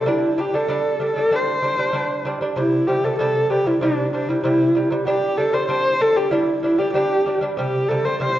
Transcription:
0.06 0.32 G3 medium
0.06 0.32 D4 medium
0.06 0.41 E4 medium
0.38 0.51 G3 medium
0.38 0.51 D4 medium
0.38 0.56 G4 medium
0.54 0.66 G3 medium
0.54 0.67 D4 medium
0.54 1.01 A4 medium
0.68 0.94 G3 medium
0.68 0.95 D4 loud
1.00 1.13 G3 medium
1.00 1.14 D4 medium
1.05 1.37 A4 medium
1.16 1.29 G3 medium
1.16 1.30 D4 medium
1.31 1.57 G3 medium
1.31 1.57 D4 loud
1.35 2.27 C5 medium
1.62 1.75 G3 medium
1.62 1.76 D4 medium
1.78 1.91 G3 medium
1.78 1.92 D4 medium
1.93 2.19 G3 medium
1.93 2.19 D4 medium
2.25 2.38 G3 medium
2.25 2.39 D4 medium
2.41 2.54 G3 medium
2.41 2.54 D4 medium
2.56 2.81 C3 medium
2.56 2.82 G3 medium
2.56 2.88 E4 medium
2.87 3.00 C3 medium
2.87 3.01 G3 medium
2.87 3.06 G4 medium
3.03 3.16 C3 medium
3.03 3.17 G3 medium
3.03 3.18 A4 medium
3.19 3.44 C3 medium
3.19 3.45 G3 medium
3.19 3.46 A4 medium
3.46 3.63 C3 medium
3.46 3.68 G4 medium
3.46 3.51 A4 medium
3.52 3.64 G3 medium
3.66 3.79 C3 medium
3.66 3.79 G3 medium
3.66 3.82 E4 medium
3.81 4.07 C3 medium
3.81 4.07 G3 loud
3.81 4.12 D4 medium
4.13 4.26 C3 medium
4.13 4.26 G3 medium
4.13 4.30 D4 medium
4.28 4.41 C3 medium
4.28 4.42 G3 medium
4.28 4.43 E4 medium
4.43 4.69 C3 medium
4.43 4.70 G3 medium
4.43 4.88 E4 medium
4.75 4.88 C3 medium
4.75 4.89 G3 medium
4.90 5.03 C3 medium
4.90 5.04 G3 medium
5.07 5.32 G3 medium
5.07 5.33 D4 loud
5.07 5.39 G4 loud
5.38 5.51 G3 medium
5.38 5.52 D4 medium
5.38 5.55 A4 loud
5.53 5.66 G3 medium
5.53 5.67 D4 medium
5.53 5.68 C5 medium
5.69 5.94 G3 medium
5.69 5.95 D4 medium
5.69 6.03 C5 loud
6.00 6.13 G3 medium
6.00 6.14 D4 medium
6.00 6.18 A4 loud
6.15 6.28 G3 medium
6.15 6.29 D4 medium
6.15 6.33 G4 medium
6.31 6.57 G3 loud
6.31 6.57 D4 loud
6.31 6.62 E4 medium
6.63 6.76 G3 medium
6.63 6.76 D4 medium
6.63 6.80 E4 medium
6.78 6.91 G3 medium
6.78 6.92 D4 medium
6.78 6.93 G4 medium
6.93 7.19 G3 medium
6.93 7.20 D4 loud
6.93 7.38 G4 medium
7.26 7.39 G3 medium
7.26 7.39 D4 medium
7.41 7.54 G3 medium
7.41 7.55 D4 medium
7.57 7.82 C3 medium
7.57 7.83 G3 loud
7.57 7.90 G4 medium
7.89 8.02 C3 medium
7.89 8.02 G3 medium
7.89 8.06 A4 medium
8.05 8.17 C3 medium
8.05 8.18 G3 medium
8.05 8.20 C5 medium
8.20 8.40 C3 medium
8.20 8.40 G3 loud
8.20 8.40 C5 loud

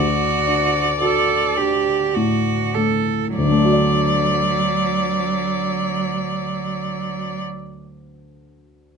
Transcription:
0.00 3.32 D2 soft
0.00 0.90 F#4 medium
0.00 2.76 D5 medium
0.47 1.35 D4 soft
1.01 1.92 F#4 soft
1.01 1.59 A4 medium
1.57 2.51 D4 soft
1.57 2.16 G4 soft
2.15 3.13 A2 soft
2.15 2.76 F#4 medium
2.75 3.37 A3 soft
2.75 3.36 A4 soft
3.37 7.42 D2 soft
3.37 7.41 F#3 medium
3.37 7.41 D5 medium
3.44 7.49 D3 soft
3.51 7.56 A3 soft
3.58 7.63 D4 soft
3.65 7.70 F#4 soft
3.72 7.77 D5 soft

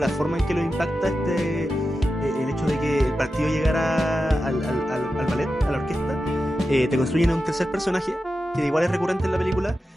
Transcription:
0.00 0.62 A3 medium
0.00 0.63 B3 medium
0.00 0.71 B3 medium
0.00 0.63 D4 medium
0.00 0.39 G4 medium
0.00 0.63 G4 medium
0.00 7.20 A4 medium
0.00 2.00 D5 medium
0.00 2.00 G5 medium
0.00 2.00 B5 medium
0.06 0.30 G1 medium
0.06 1.37 D4 medium
0.06 0.24 A4 medium
0.06 snare medium
0.06 closed hi-hat medium
0.22 0.40 B4 medium
0.38 0.63 G1 medium
0.38 0.73 G4 medium
0.38 1.05 A4 medium
0.38 kick medium
0.38 closed hi-hat medium
0.71 0.95 G1 medium
0.71 2.09 B3 medium
0.71 1.69 B4 medium
0.71 closed hi-hat medium
1.04 1.28 A1 medium
1.04 1.65 A3 medium
1.04 1.65 B3 medium
1.04 1.65 D4 medium
1.04 1.65 G4 medium
1.04 1.69 A4 medium
1.04 closed hi-hat medium
1.37 1.61 G1 medium
1.37 2.09 D4 medium
1.37 snare loud
1.37 closed hi-hat medium
1.69 1.94 G1 medium
1.69 2.00 A3 medium
1.69 2.00 B3 medium
1.69 2.00 D4 medium
1.69 2.00 G4 medium
1.69 5.20 A4 medium
1.69 closed hi-hat medium
2.02 2.26 A1 loud
2.02 2.34 E3 medium
2.02 3.23 A3 medium
2.02 3.23 C4 medium
2.02 3.23 E4 medium
2.02 3.24 A4 medium
2.02 2.54 A4 medium
2.02 4.28 C5 medium
2.02 4.28 E5 medium
2.02 4.28 C6 medium
2.02 kick loud
2.02 closed hi-hat medium
2.35 3.32 E3 medium
2.35 closed hi-hat medium
2.51 2.63 A1 medium
2.51 2.68 G4 medium
2.67 2.91 A1 medium
2.67 3.97 C4 medium
2.67 3.14 A4 medium
2.67 snare loud
2.67 closed hi-hat medium
3.00 3.24 A1 medium
3.00 3.65 E4 medium
3.00 kick medium
3.00 closed hi-hat medium
3.17 3.25 B4 medium
3.33 3.56 A1 medium
3.33 4.30 E3 medium
3.33 3.64 C5 loud
3.33 closed hi-hat loud
3.65 3.89 B1 medium
3.65 4.25 A3 medium
3.65 4.26 C4 medium
3.65 4.26 E4 medium
3.65 4.37 E4 medium
3.65 4.26 A4 medium
3.65 4.28 C5 medium
3.65 kick medium
3.65 closed hi-hat medium
3.98 4.21 A1 loud
3.98 4.37 C4 medium
3.98 snare loud
3.98 closed hi-hat medium
4.30 4.78 D2 medium
4.30 4.63 F3 medium
4.30 5.51 A3 medium
4.30 5.51 D4 medium
4.30 5.52 F4 medium
4.30 5.52 A4 medium
4.30 7.21 D5 medium
4.30 7.22 F5 medium
4.30 7.22 D6 medium
4.30 kick loud
4.30 closed hi-hat medium
4.63 4.96 F3 medium
4.63 5.10 A4 medium
4.63 closed hi-hat medium
4.96 5.93 F3 medium
4.96 closed hi-hat medium
5.12 5.24 D2 medium
5.12 5.28 A4 medium
5.28 5.52 D2 medium
5.28 6.59 A3 medium
5.28 5.48 A4 medium
5.28 snare loud
5.28 closed hi-hat medium
5.46 5.64 B4 loud
5.61 5.84 D2 loud
5.61 6.26 D4 medium
5.61 5.97 G4 medium
5.61 kick medium
5.61 closed hi-hat medium
5.93 6.17 D2 loud
5.93 7.81 F3 medium
5.93 6.92 A4 medium
5.93 closed hi-hat loud
6.26 6.49 D2 medium
6.26 6.86 A3 medium
6.26 6.87 D4 medium
6.26 6.91 D4 medium
6.26 6.87 F4 medium
6.26 6.87 A4 medium
6.26 closed hi-hat medium
6.58 6.82 D2 medium
6.58 7.81 A3 medium
6.58 snare loud
6.58 closed hi-hat medium
6.91 7.15 E2 medium
6.91 7.22 A3 medium
6.91 7.22 D4 medium
6.91 7.81 D4 medium
6.91 7.22 F4 medium
6.91 7.22 A4 medium
6.91 closed hi-hat medium
7.24 7.70 A4 loud
7.24 kick loud
7.24 crash medium
7.75 7.92 G4 medium
7.91 8.23 A4 loud
8.24 8.90 F4 loud
8.55 high tom medium
8.87 9.20 G4 medium
8.87 mid tom medium
9.20 9.66 A4 medium
9.20 mid tom medium
9.36 mid tom medium
9.52 floor tom loud
9.69 floor tom medium

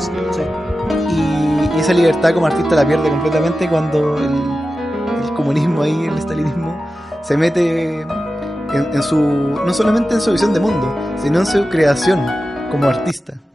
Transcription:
0.00 0.89 D#2 medium
0.00 0.13 F3 medium
0.00 0.14 F#3 medium
0.00 0.95 G#3 medium
0.00 0.95 F5 soft
0.00 0.95 F#5 soft
0.00 0.03 A#5 soft
0.00 0.23 A#5 soft
0.14 0.93 F#3 medium
0.14 0.35 A#4 medium
0.29 0.48 A#5 soft
0.40 0.61 D#5 soft
0.54 0.74 A#5 soft
0.66 0.87 A#4 soft
0.79 0.93 A#5 soft
0.87 2.45 C#2 medium
0.87 1.18 D#4 medium
1.06 1.27 A#5 soft
1.18 1.58 C#4 medium
1.18 1.40 G#5 soft
1.33 1.46 F#5 soft
1.46 1.67 G#5 medium
1.58 1.72 D#4 medium
1.58 1.80 A#5 soft
1.71 1.98 E4 medium
1.71 1.93 A#4 medium
1.86 2.07 A#5 soft
1.97 2.51 F#4 loud
1.97 2.19 E5 soft
2.11 2.33 A#5 medium
2.24 2.46 A#4 soft
2.40 2.53 A#5 soft
2.50 4.12 D#2 medium
2.50 2.64 G4 loud
2.64 2.78 E4 medium
2.64 2.86 C#6 medium
2.78 2.92 D#4 medium
2.78 3.00 G5 soft
2.91 3.05 G4 medium
2.91 3.05 E5 soft
3.04 3.32 E4 medium
3.04 3.27 G5 medium
3.20 3.41 C#6 soft
3.32 4.16 D#4 medium
3.32 3.55 C#5 soft
3.48 3.69 C#6 soft
3.62 3.83 E5 medium
3.76 3.97 C#6 soft
3.88 4.11 C#5 soft
4.03 4.17 C#6 soft
4.17 6.04 E2 medium
4.17 4.76 C#4 medium
4.33 4.56 B5 soft
4.49 4.72 G#5 soft
4.63 4.77 F#5 soft
4.77 4.92 B3 medium
4.77 5.01 G#5 soft
4.93 5.07 G#3 medium
4.93 5.17 B5 soft
5.07 5.54 A#3 medium
5.07 5.32 B4 soft
5.24 5.48 B5 soft
5.38 5.64 D#5 soft
5.55 5.71 F#3 medium
5.55 5.82 B5 soft
5.71 6.07 G#3 medium
5.71 6.00 B4 soft
5.90 6.08 B5 soft
6.08 8.07 D#2 soft
6.08 7.78 G3 medium
6.27 6.54 D#6 soft
6.44 6.71 A#5 soft
6.62 6.78 G#5 soft
6.79 7.05 A#5 soft
6.96 7.21 D#6 soft
7.12 7.38 D#5 soft
7.28 7.54 D#6 soft
7.44 7.71 D#5 soft
7.60 7.88 D#6 soft
7.78 8.04 D#5 soft
7.95 8.08 D#6 soft
8.09 9.80 G#1 medium
8.09 8.66 D#5 medium
8.09 8.70 D#6 medium
8.26 8.50 B4 soft
8.42 8.65 D#4 soft
8.57 8.80 B3 soft
8.69 8.94 B4 soft
8.69 8.98 E5 medium
8.69 8.99 E6 medium
8.85 9.28 D#4 soft
8.98 9.53 D#5 medium
8.98 9.56 D#6 medium
9.15 9.38 B4 soft
9.30 9.52 D#4 soft
9.44 9.65 B3 soft
9.56 9.79 B4 soft
9.56 9.83 C#5 medium
9.56 9.84 C#6 medium
9.72 9.85 D#4 soft
9.83 10.66 G1 medium
9.83 10.37 D#5 medium
9.83 10.40 D#6 medium
10.00 10.21 A#4 medium
10.13 10.35 D#4 soft
10.27 10.50 C#4 soft
10.40 10.67 A#4 medium
10.40 10.69 A#5 medium
10.56 10.69 D#4 soft
10.68 11.47 G#1 medium
10.68 11.45 B4 medium
10.68 11.49 B5 medium
10.83 11.04 G#4 soft
10.96 11.17 D#4 medium
11.08 11.30 B3 soft
11.23 11.44 G#4 medium
11.36 11.49 D#4 soft
11.47 13.06 B1 medium
11.47 11.98 F#5 medium
11.47 12.01 F#6 medium
11.63 11.84 F#4 medium
11.75 11.97 D#4 medium
11.90 12.11 B3 medium
12.02 12.24 F#4 medium
12.02 12.28 G#5 medium
12.02 12.29 G#6 loud
12.17 12.55 D#4 medium
12.27 12.79 F#5 medium
12.27 12.82 F#6 loud
12.43 12.64 F#4 medium
12.56 12.78 D#4 medium
12.69 12.91 B3 medium
12.82 13.05 F#4 medium
12.82 13.09 E5 medium
12.82 13.10 E6 loud
12.97 13.11 D#4 medium

